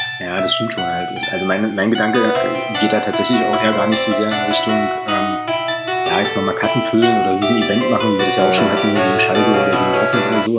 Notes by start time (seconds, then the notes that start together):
0.00 A5
0.38 E5
0.78 F#5
1.16 G5
1.23 A5
1.30 G5
1.95 F#5
2.15 B3
2.35 C4 E5
2.55 G5
2.75 D4 F#5
3.13 E4
3.33 F#4
3.53 E4 E5
3.72 C5
3.92 C4 D5
4.11 E5
4.31 D4 F#5
4.51 E4
4.69 F#4 E5
5.08 D#4 F#5
5.48 E4 G5
5.68 A5
5.87 F#4
6.06 G4
6.25 A4
6.63 E4 G5
7.02 F#4 F#5
7.42 G4 E5
7.62 D5
7.81 C5
8.00 B4
8.19 F#4 D5
8.38 F#2
8.57 G2 E4
8.77 G4
8.96 A2 F#4 C#5
9.35 B2 D5
9.54 C#3
9.73 B2 E4 E5
9.93 C#4
10.13 G2 D4
10.32 E4